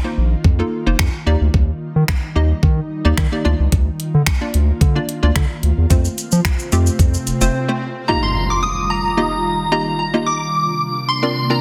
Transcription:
0.00 1.25 D#3 medium
0.00 1.25 A#3 medium
0.00 1.25 F4 medium
0.04 0.45 A#3 medium
0.04 0.45 D#4 medium
0.04 0.45 F4 medium
0.04 0.45 C5 medium
0.18 0.35 A#1 medium
0.44 0.62 F2 loud
0.44 kick loud
0.59 0.79 A#3 medium
0.59 0.79 D#4 medium
0.59 0.79 F4 medium
0.59 0.80 A4 medium
0.86 0.95 F1 medium
0.86 1.25 A#3 medium
0.86 1.25 D#4 medium
0.86 1.27 F4 medium
0.86 1.27 C5 loud
0.99 1.08 F2 loud
0.99 finger snap loud
0.99 kick loud
1.26 1.36 D#2 loud
1.26 5.86 D#3 medium
1.26 3.43 G3 medium
1.26 2.14 A#3 medium
1.26 2.14 D#4 medium
1.26 3.43 D#4 medium
1.26 2.14 G4 medium
1.26 2.14 D5 loud
1.41 1.49 D2 medium
1.54 1.71 D#2 loud
1.54 kick loud
1.96 2.04 D#3 medium
2.08 finger snap loud
2.08 kick loud
2.35 2.53 D#2 medium
2.35 2.87 A#3 medium
2.35 2.87 D#4 medium
2.35 2.87 G4 medium
2.35 2.87 D#5 medium
2.63 2.80 D#3 loud
2.63 kick loud
3.05 3.13 D#2 medium
3.05 3.25 A#3 medium
3.05 3.25 D#4 medium
3.05 3.25 G4 medium
3.05 3.25 D5 loud
3.17 3.27 D#3 loud
3.17 finger snap loud
3.17 kick loud
3.32 3.43 A#3 medium
3.32 3.45 D#4 medium
3.32 3.45 G4 medium
3.32 3.44 D5 loud
3.45 3.54 D2 loud
3.45 4.21 A#3 medium
3.45 5.88 A#3 medium
3.45 4.21 D4 medium
3.45 4.21 F4 medium
3.45 8.05 F4 medium
3.45 4.22 D5 loud
3.60 3.68 C#2 medium
3.72 3.89 D2 loud
3.72 kick loud
3.72 closed hi-hat medium
3.72 swell medium
4.00 closed hi-hat soft
4.14 4.22 D3 loud
4.26 finger snap loud
4.26 kick loud
4.26 closed hi-hat medium
4.41 4.81 A#3 medium
4.41 4.81 D4 medium
4.41 4.81 F4 medium
4.41 4.81 D5 loud
4.54 4.71 D2 medium
4.54 closed hi-hat medium
4.81 4.98 D3 loud
4.81 kick loud
4.81 closed hi-hat medium
4.95 5.16 A#3 medium
4.95 5.16 D4 medium
4.95 5.16 F4 medium
4.95 5.16 D5 medium
5.09 closed hi-hat medium
5.23 5.31 D2 medium
5.23 5.74 A#3 medium
5.23 5.74 D4 medium
5.23 5.74 F4 medium
5.23 5.74 D5 loud
5.36 5.45 D3 loud
5.36 finger snap loud
5.36 kick loud
5.36 closed hi-hat medium
5.63 5.72 D2 loud
5.63 closed hi-hat soft
5.78 5.86 E2 medium
5.90 6.08 F2 loud
5.90 8.06 C3 medium
5.90 8.06 A3 medium
5.90 6.52 A3 medium
5.90 6.52 C4 medium
5.90 6.52 F4 medium
5.90 6.52 C5 loud
5.90 kick loud
5.90 closed hi-hat medium
5.90 shaker medium
6.05 shaker medium
6.18 closed hi-hat soft
6.18 shaker soft
6.32 6.40 F3 loud
6.32 shaker medium
6.45 finger snap loud
6.45 kick loud
6.45 closed hi-hat medium
6.45 shaker medium
6.59 shaker medium
6.72 6.89 F2 medium
6.72 7.24 A3 medium
6.72 7.24 C4 medium
6.72 7.24 F4 medium
6.72 7.24 G4 medium
6.72 closed hi-hat medium
6.72 shaker medium
6.87 shaker medium
6.99 7.16 F2 loud
6.99 kick loud
6.99 closed hi-hat medium
6.99 shaker medium
7.14 shaker soft
7.27 7.33 F1 soft
7.27 closed hi-hat medium
7.27 shaker medium
7.41 7.49 F1 loud
7.41 7.61 A3 loud
7.41 7.61 C4 medium
7.41 7.61 F4 medium
7.41 7.61 C5 loud
7.41 shaker medium
7.68 8.08 A3 medium
7.68 8.08 C4 medium
7.68 8.07 F4 medium
7.68 8.09 C5 loud
8.08 10.24 D#3 medium
8.08 10.24 G3 medium
8.08 8.90 A#3 medium
8.08 8.90 D#4 medium
8.08 10.24 F4 medium
8.08 8.90 F4 medium
8.08 8.90 G4 medium
8.08 8.91 D#5 medium
8.08 8.22 A#5 loud
8.08 impact medium
8.23 8.51 C6 loud
8.50 8.56 D6 loud
8.63 8.91 D#6 loud
8.90 9.68 A#5 medium
9.17 9.59 A#3 medium
9.17 9.59 D#4 medium
9.17 9.59 F4 medium
9.17 9.59 G4 medium
9.17 9.59 D#5 medium
9.72 10.03 A#3 medium
9.72 10.03 D#4 medium
9.72 10.03 F4 medium
9.72 10.03 G4 medium
9.72 10.03 D#5 loud
9.72 9.98 A#5 loud
9.99 10.27 A#5 medium
10.14 10.27 A#3 medium
10.14 10.27 D#4 medium
10.14 10.27 F4 medium
10.14 10.27 G4 medium
10.14 10.27 D#5 medium
10.26 11.61 C3 medium
10.26 11.61 A#3 medium
10.26 11.61 D4 medium
10.26 11.11 D6 loud
11.09 11.51 C6 medium
11.23 11.43 C4 medium
11.23 11.43 D4 medium
11.23 11.43 F4 medium
11.23 11.43 A#4 medium
11.23 11.43 D5 medium
11.50 11.61 C4 medium
11.50 11.61 D4 medium
11.50 11.61 F4 medium
11.50 11.61 A#4 medium
11.50 11.61 D5 medium
11.50 11.61 A#5 medium

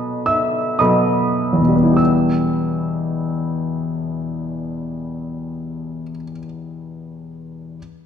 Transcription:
0.00 0.77 B2 soft
0.00 0.77 F#3 soft
0.00 0.77 B3 soft
0.00 0.77 A4 soft
0.00 0.23 D#5 medium
0.00 0.23 B5 soft
0.00 0.26 D#6 medium
0.26 0.76 E5 soft
0.26 0.80 E6 medium
0.79 1.60 B2 soft
0.79 1.95 F#3 soft
0.79 1.74 B3 soft
0.79 1.95 A4 soft
0.79 1.94 D#5 soft
0.79 1.94 B5 soft
0.79 1.98 D#6 medium
1.53 6.01 E2 soft
1.61 6.09 B2 soft
1.68 6.16 G3 soft
1.76 6.23 B3 soft
1.84 6.31 E4 soft
1.91 6.39 G4 soft
1.97 6.44 E6 soft

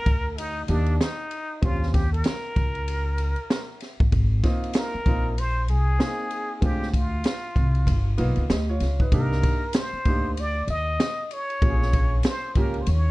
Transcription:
0.00 0.39 A#4 loud
0.06 0.65 D2 medium
0.06 kick medium
0.06 ride medium
0.37 0.70 D#4 loud
0.37 ride medium
0.68 0.97 D#2 medium
0.68 0.92 A#3 medium
0.68 1.02 D4 medium
0.68 0.92 D4 medium
0.68 0.92 D#4 medium
0.68 0.93 G4 medium
0.68 ride medium
0.86 ride soft
1.01 1.63 D#4 medium
1.01 snare medium
1.01 hi-hat pedal soft
1.01 ride medium
1.31 ride medium
1.62 2.21 D#2 loud
1.62 2.01 C4 medium
1.62 2.01 C#4 medium
1.62 2.01 F4 medium
1.62 1.92 F4 medium
1.62 2.01 G4 medium
1.62 kick loud
1.62 ride medium
1.83 snare soft
1.94 2.11 G4 medium
1.94 kick medium
1.94 snare soft
1.94 ride medium
2.13 3.77 A#4 medium
2.13 ride soft
2.24 snare loud
2.24 hi-hat pedal medium
2.24 ride medium
2.56 3.33 C#2 medium
2.56 kick medium
2.56 ride medium
2.75 ride soft
2.88 ride medium
3.18 ride medium
3.36 ride soft
3.50 snare loud
3.50 hi-hat pedal soft
3.50 ride medium
3.80 snare soft
3.80 ride medium
4.00 4.11 A1 medium
4.00 kick loud
4.12 4.41 G#1 loud
4.12 kick loud
4.12 ride medium
4.43 4.90 A#3 medium
4.43 4.90 C4 medium
4.43 4.90 D#4 medium
4.43 4.90 F4 medium
4.43 kick medium
4.43 snare soft
4.43 ride medium
4.64 ride soft
4.73 snare loud
4.73 hi-hat pedal medium
4.73 ride medium
4.78 5.41 A#4 loud
4.94 muted upright bass stroke soft
5.06 5.70 A#1 medium
5.06 5.30 A#3 medium
5.06 5.30 C4 medium
5.06 5.30 D#4 medium
5.06 5.30 F4 medium
5.06 kick medium
5.06 ride medium
5.38 5.69 C5 loud
5.38 ride medium
5.68 5.98 C2 medium
5.68 6.64 G#4 loud
5.68 ride medium
5.99 6.62 A#3 medium
5.99 6.60 C4 medium
5.99 6.62 D#4 medium
5.99 6.62 G#4 medium
5.99 snare loud
5.99 hi-hat pedal soft
5.99 ride medium
6.31 ride medium
6.61 7.21 D2 loud
6.61 6.85 G#3 medium
6.61 6.86 C4 medium
6.61 6.86 D4 medium
6.61 6.86 F4 medium
6.61 6.96 G4 medium
6.61 kick loud
6.61 ride medium
6.82 snare soft
6.94 8.19 F4 medium
6.94 kick medium
6.94 ride medium
7.24 snare loud
7.24 hi-hat pedal medium
7.24 ride medium
7.56 7.89 C2 loud
7.56 kick medium
7.56 ride soft
7.75 ride soft
7.87 8.16 G1 loud
7.87 kick medium
7.87 ride medium
8.18 8.36 B1 medium
8.18 8.42 A#3 medium
8.18 8.42 B3 medium
8.18 8.42 D#4 medium
8.18 8.42 F4 medium
8.18 ride medium
8.36 8.48 C#2 medium
8.36 ride soft
8.50 8.78 D2 medium
8.50 8.68 G4 medium
8.50 8.68 D#5 medium
8.50 snare loud
8.50 hi-hat pedal soft
8.50 ride medium
8.69 8.99 F4 medium
8.69 8.99 C#5 medium
8.80 9.09 C#2 medium
8.80 snare soft
8.80 ride medium
9.00 9.12 D#4 medium
9.00 9.30 B4 medium
9.00 kick medium
9.12 9.40 C2 medium
9.12 9.58 A#3 medium
9.12 9.58 D4 medium
9.12 9.59 D#4 medium
9.12 9.59 G4 medium
9.12 9.78 A#4 medium
9.12 kick loud
9.12 ride medium
9.32 snare soft
9.43 kick medium
9.43 ride medium
9.73 10.42 C5 medium
9.73 snare loud
9.73 hi-hat pedal medium
9.73 ride medium
9.93 muted upright bass stroke soft
10.05 10.64 D2 medium
10.05 10.30 A#3 medium
10.05 10.30 D4 medium
10.05 10.30 D#4 medium
10.05 10.31 G4 medium
10.05 kick medium
10.05 ride medium
10.37 10.70 D5 loud
10.37 ride medium
10.68 10.96 D#2 medium
10.68 11.34 D#5 loud
10.68 ride medium
11.00 snare loud
11.00 hi-hat pedal soft
11.00 ride medium
11.31 12.25 C#5 loud
11.31 ride medium
11.50 ride soft
11.62 12.20 A#1 loud
11.62 12.51 A#3 medium
11.62 12.51 C#4 medium
11.62 12.51 F4 medium
11.62 11.70 G4 medium
11.62 kick loud
11.62 ride medium
11.70 12.55 G#4 medium
11.82 snare soft
11.93 kick medium
11.93 ride medium
12.23 snare loud
12.23 hi-hat pedal medium
12.23 ride medium
12.27 12.59 C5 loud
12.55 12.84 C#2 medium
12.55 12.79 A#3 medium
12.55 12.79 C#4 medium
12.55 12.80 F4 medium
12.55 12.80 G4 medium
12.55 12.83 A#4 medium
12.55 kick medium
12.55 ride medium
12.74 ride soft
12.81 12.90 C5 medium
12.86 13.11 D#2 medium
12.86 13.11 C#5 medium
12.86 ride medium

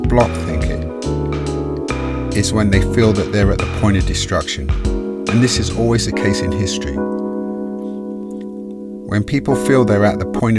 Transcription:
0.00 0.70 B3 medium
0.00 0.70 D#4 medium
0.00 0.70 E4 medium
0.00 0.71 F#4 medium
0.00 0.21 G#4 medium
0.04 0.18 D#2 medium
0.04 kick medium
0.20 0.57 E2 medium
0.20 0.46 A#4 medium
0.20 0.46 C#5 medium
0.20 cross-stick loud
0.20 closed hi-hat medium
0.48 0.88 B4 medium
0.48 0.88 D#5 medium
0.61 0.85 D#2 medium
0.61 kick medium
0.61 closed hi-hat medium
0.90 1.30 G#4 medium
0.90 1.29 B4 medium
1.02 1.78 D2 medium
1.02 1.40 C#4 medium
1.02 1.40 D4 medium
1.02 1.41 E4 medium
1.02 1.41 F#4 medium
1.02 1.41 A4 loud
1.02 closed hi-hat medium
1.33 cross-stick soft
1.46 1.88 C#4 medium
1.46 1.88 D4 medium
1.46 1.88 E4 medium
1.46 1.89 F#4 medium
1.46 1.89 G#4 medium
1.46 closed hi-hat medium
1.88 2.17 C2 loud
1.88 2.61 C4 medium
1.88 2.61 D4 medium
1.88 2.61 E4 medium
1.88 2.62 G4 medium
1.88 2.62 B4 medium
1.88 cross-stick loud
1.88 closed hi-hat medium
2.17 2.30 B1 medium
2.32 2.68 F1 medium
2.32 closed hi-hat medium
2.73 3.10 F#1 loud
2.73 4.08 G#3 medium
2.73 4.08 C#4 medium
2.73 4.08 E4 medium
2.73 4.08 F#4 medium
2.73 4.09 A#4 loud
2.73 kick medium
2.73 closed hi-hat medium
3.02 cross-stick soft
3.15 cross-stick soft
3.15 closed hi-hat medium
3.42 3.56 E1 medium
3.42 kick medium
3.59 3.95 E1 medium
3.59 cross-stick loud
3.59 closed hi-hat medium
3.99 4.23 F#1 medium
3.99 kick medium
3.99 closed hi-hat medium
4.41 closed hi-hat medium
4.69 kick medium
4.69 cross-stick soft
4.85 5.89 G#3 medium
4.85 5.89 C#4 medium
4.85 5.89 E4 medium
4.85 5.89 F#4 medium
4.85 5.89 A#4 medium
4.85 kick medium
4.85 closed hi-hat medium
5.27 cross-stick loud
5.27 closed hi-hat medium
5.56 5.68 E1 medium
5.70 6.06 A#1 medium
5.70 closed hi-hat medium
6.12 6.83 G#3 medium
6.12 6.83 C#4 medium
6.12 6.83 D#4 medium
6.12 6.84 F#4 medium
6.12 6.21 A#4 medium
6.20 6.87 B4 loud
6.96 8.30 G#3 medium
6.96 8.31 C#4 medium
6.96 8.31 D#4 medium
6.96 8.31 F#4 medium
6.96 8.31 B4 medium
9.49 10.21 G#3 medium
9.49 10.21 C#4 medium
9.49 10.21 D#4 medium
9.49 10.22 F#4 medium
9.49 10.22 B4 loud
10.34 10.40 G#3 medium
10.34 10.40 C#4 medium
10.34 10.40 D#4 medium
10.34 10.40 F#4 medium
10.34 10.40 G#4 medium

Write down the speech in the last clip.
block thinker is when they feel that they're at the point of destruction. And this is always the case in history. When people feel they're at the point